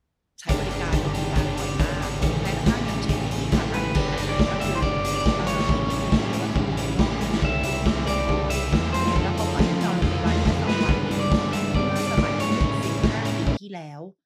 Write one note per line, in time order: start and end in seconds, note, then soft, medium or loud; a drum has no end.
0.48 0.89 G1 medium
0.48 0.90 B3 medium
0.48 0.71 D4 medium
0.48 0.70 G4 medium
0.48 kick medium
0.48 closed hi-hat medium
0.70 0.91 D4 medium
0.70 0.93 G4 medium
0.70 closed hi-hat soft
0.91 1.32 G1 medium
0.91 1.14 B3 medium
0.91 1.13 D4 medium
0.91 1.13 G4 medium
0.91 kick medium
0.91 closed hi-hat medium
1.13 1.34 B3 medium
1.13 1.35 D4 medium
1.13 1.37 G4 medium
1.13 closed hi-hat medium
1.36 1.75 G1 medium
1.36 1.57 B3 medium
1.36 1.57 D4 medium
1.36 1.56 G4 medium
1.36 kick medium
1.36 closed hi-hat medium
1.56 1.78 B3 medium
1.56 1.79 D4 medium
1.56 1.81 G4 medium
1.56 closed hi-hat medium
1.79 2.19 G#1 medium
1.79 2.21 B3 medium
1.79 2.01 D4 medium
1.79 2.00 G4 medium
1.79 kick medium
1.79 closed hi-hat medium
2.00 2.22 D4 medium
2.00 2.22 G4 medium
2.00 closed hi-hat medium
2.21 2.62 A1 medium
2.21 2.64 E3 medium
2.21 2.44 A3 medium
2.21 2.43 C#4 medium
2.21 2.42 G4 medium
2.21 kick medium
2.21 closed hi-hat medium
2.43 2.64 A3 medium
2.43 2.65 C#4 medium
2.43 2.65 G4 medium
2.43 closed hi-hat medium
2.65 3.05 A1 medium
2.65 2.87 E3 medium
2.65 2.86 A3 medium
2.65 2.86 C#4 medium
2.65 2.85 G4 medium
2.65 kick medium
2.65 snare loud
2.65 closed hi-hat medium
2.86 3.08 E3 medium
2.86 3.08 A3 medium
2.86 3.09 C#4 medium
2.86 3.10 G4 medium
2.86 closed hi-hat soft
3.09 3.48 A1 medium
3.09 3.31 E3 medium
3.09 3.30 A3 medium
3.09 3.29 C#4 medium
3.09 3.29 G4 medium
3.09 kick medium
3.09 closed hi-hat medium
3.30 3.50 E3 medium
3.30 3.51 A3 medium
3.30 3.51 C#4 medium
3.30 3.52 G4 medium
3.30 closed hi-hat medium
3.51 3.91 A1 medium
3.51 3.94 E3 medium
3.51 3.74 A3 medium
3.51 3.74 C#4 medium
3.51 3.73 G4 medium
3.51 kick medium
3.51 snare medium
3.51 closed hi-hat medium
3.74 3.95 A3 soft
3.74 3.95 C#4 medium
3.74 3.95 G4 medium
3.74 4.30 B4 medium
3.74 closed hi-hat medium
3.95 4.15 G1 medium
3.95 4.16 B3 medium
3.95 4.16 D4 medium
3.95 4.17 G4 loud
3.95 kick medium
3.95 crash medium
4.17 4.37 G1 medium
4.17 4.38 B3 medium
4.17 4.38 D4 medium
4.17 4.39 G4 medium
4.17 closed hi-hat medium
4.29 4.59 D5 medium
4.39 4.59 G1 medium
4.39 4.59 B3 medium
4.39 4.59 D4 medium
4.39 4.60 G4 medium
4.39 kick medium
4.39 snare medium
4.60 4.81 G1 medium
4.60 4.80 B3 medium
4.60 4.81 D4 medium
4.60 4.82 G4 medium
4.60 4.75 E5 medium
4.60 closed hi-hat medium
4.75 4.81 C5 medium
4.82 5.21 G1 medium
4.82 5.02 B3 medium
4.82 5.03 D4 medium
4.82 5.04 G4 medium
4.82 5.14 D5 medium
4.82 kick medium
5.04 5.23 B3 medium
5.04 5.24 D4 medium
5.04 5.25 G4 medium
5.04 closed hi-hat medium
5.16 5.46 D5 medium
5.24 5.65 G#1 medium
5.24 5.45 B3 medium
5.24 5.45 D4 medium
5.24 5.46 G4 medium
5.24 kick medium
5.24 snare medium
5.46 5.67 B3 medium
5.46 5.67 D4 medium
5.46 5.67 G4 medium
5.46 6.73 C#5 medium
5.46 closed hi-hat medium
5.59 snare medium
5.67 6.08 A1 medium
5.67 5.88 G3 medium
5.67 5.88 C#4 medium
5.67 5.89 E4 medium
5.67 5.90 G4 loud
5.67 kick medium
5.89 6.11 G3 medium
5.89 6.11 C#4 medium
5.89 6.12 E4 medium
5.89 6.12 G4 medium
5.89 closed hi-hat medium
6.12 6.51 A2 medium
6.12 6.33 G3 medium
6.12 6.32 C#4 medium
6.12 6.32 E4 medium
6.12 6.33 G4 medium
6.12 kick medium
6.12 snare loud
6.33 6.53 G3 medium
6.33 6.53 C#4 medium
6.33 6.53 E4 medium
6.33 6.55 G4 medium
6.33 closed hi-hat medium
6.54 6.94 A1 medium
6.54 6.76 G3 medium
6.54 6.76 C#4 medium
6.54 6.75 E4 medium
6.54 6.77 G4 medium
6.54 kick medium
6.76 6.99 G3 medium
6.76 6.98 C#4 medium
6.76 6.98 E4 medium
6.76 7.00 G4 medium
6.76 closed hi-hat medium
6.99 7.19 A1 medium
6.99 7.20 G3 medium
6.99 7.19 C#4 medium
6.99 7.20 E4 medium
6.99 7.21 G4 medium
6.99 kick loud
6.99 snare loud
7.20 7.40 A1 medium
7.20 7.42 G3 medium
7.20 7.41 C#4 medium
7.20 7.41 E4 medium
7.20 7.42 G4 medium
7.20 closed hi-hat medium
7.32 snare medium
7.42 7.62 C2 medium
7.42 7.63 G3 medium
7.42 7.64 C4 medium
7.42 7.63 E4 medium
7.42 7.64 G4 medium
7.42 7.64 E5 medium
7.42 kick medium
7.63 7.84 C2 medium
7.63 7.85 G3 medium
7.63 7.86 C4 medium
7.63 7.85 E4 medium
7.63 7.87 G4 medium
7.63 8.06 E5 loud
7.63 closed hi-hat medium
7.86 8.05 C2 medium
7.86 8.07 G3 medium
7.86 8.08 C4 medium
7.86 8.07 E4 medium
7.86 8.08 G4 medium
7.86 kick loud
7.86 snare loud
8.06 8.27 C2 medium
8.06 8.29 G3 medium
8.06 8.28 C4 medium
8.06 8.29 E4 medium
8.06 8.30 G4 medium
8.06 8.50 D5 medium
8.06 closed hi-hat medium
8.29 8.68 C2 medium
8.29 8.49 G3 medium
8.29 8.49 C4 medium
8.29 8.49 E4 medium
8.29 8.50 G4 medium
8.29 kick medium
8.49 8.71 G3 medium
8.49 8.71 C4 medium
8.49 8.71 E4 medium
8.49 8.72 G4 medium
8.49 8.92 E5 medium
8.49 closed hi-hat medium
8.72 8.92 E2 medium
8.72 8.93 G3 medium
8.72 8.93 C4 medium
8.72 8.93 E4 medium
8.72 8.94 G4 medium
8.72 kick medium
8.72 snare medium
8.93 9.52 F2 medium
8.93 9.14 F3 medium
8.93 9.14 C4 medium
8.93 9.14 F4 medium
8.93 9.14 A4 medium
8.93 9.16 C5 medium
8.93 closed hi-hat medium
9.06 snare medium
9.15 9.36 F3 medium
9.15 9.36 C4 medium
9.15 9.36 F4 medium
9.15 9.37 A4 loud
9.15 9.77 A4 medium
9.15 kick medium
9.37 9.56 F3 medium
9.37 9.57 C4 medium
9.37 9.57 F4 medium
9.37 9.58 A4 medium
9.37 closed hi-hat medium
9.58 9.79 F3 medium
9.58 9.97 F3 medium
9.58 9.79 C4 medium
9.58 9.79 F4 medium
9.58 9.80 A4 medium
9.58 kick medium
9.58 snare medium
9.80 10.00 F3 medium
9.80 10.00 C4 medium
9.80 10.00 F4 medium
9.80 10.01 A4 medium
9.80 closed hi-hat medium
10.01 10.22 F2 medium
10.01 10.22 F3 medium
10.01 10.22 C4 medium
10.01 10.22 F4 medium
10.01 10.23 A4 medium
10.01 kick medium
10.01 snare soft
10.23 10.43 E2 medium
10.23 10.43 F3 medium
10.23 10.43 C4 medium
10.23 10.44 F4 medium
10.23 10.44 A4 medium
10.23 snare medium
10.36 snare medium
10.44 10.65 F2 medium
10.44 10.65 F3 medium
10.44 10.66 C4 medium
10.44 10.66 F4 medium
10.44 10.66 A4 medium
10.44 kick medium
10.44 snare medium
10.66 10.86 G2 medium
10.66 10.87 F3 medium
10.66 10.87 C4 medium
10.66 10.87 F4 medium
10.66 10.88 A4 medium
10.66 11.23 B4 medium
10.66 snare medium
10.79 snare medium
10.88 11.08 G2 medium
10.88 11.10 G3 medium
10.88 11.09 B3 medium
10.88 11.09 D4 medium
10.88 kick loud
11.10 11.29 G2 medium
11.10 11.30 G3 medium
11.10 11.29 B3 medium
11.10 11.30 D4 medium
11.10 closed hi-hat medium
11.20 11.52 D5 medium
11.31 11.51 G2 medium
11.31 11.52 G3 medium
11.31 11.52 B3 medium
11.31 11.52 D4 medium
11.31 kick loud
11.31 snare loud
11.52 11.73 G2 medium
11.52 11.74 G3 medium
11.52 11.73 B3 medium
11.52 11.74 D4 medium
11.52 11.75 E5 medium
11.52 closed hi-hat medium
11.74 12.13 G2 medium
11.74 11.96 G3 medium
11.74 11.95 B3 medium
11.74 11.96 D4 medium
11.74 12.06 D5 medium
11.74 kick medium
11.96 12.17 G3 medium
11.96 12.17 B3 medium
11.96 12.17 D4 medium
11.96 closed hi-hat medium
12.07 12.40 D5 medium
12.18 12.56 G#2 medium
12.18 12.38 G3 medium
12.18 12.38 B3 medium
12.18 12.38 D4 medium
12.18 kick medium
12.18 snare medium
12.38 12.60 G3 medium
12.38 12.59 B3 medium
12.38 12.60 D4 medium
12.38 13.57 C#5 medium
12.38 closed hi-hat medium
12.50 snare medium
12.61 12.99 A2 medium
12.61 12.82 G3 medium
12.61 12.81 C#4 medium
12.61 12.82 E4 medium
12.61 kick loud
12.82 13.03 G3 medium
12.82 13.03 C#4 medium
12.82 13.03 E4 medium
12.82 closed hi-hat medium
13.03 13.42 A2 medium
13.03 13.24 G3 medium
13.03 13.24 C#4 medium
13.03 13.25 E4 medium
13.03 kick loud
13.03 snare loud
13.25 13.45 G3 medium
13.25 13.45 C#4 medium
13.25 13.45 E4 medium
13.25 closed hi-hat medium
13.46 13.57 A2 medium
13.46 13.57 G3 medium
13.46 13.57 C#4 medium
13.46 13.57 E4 medium
13.46 kick medium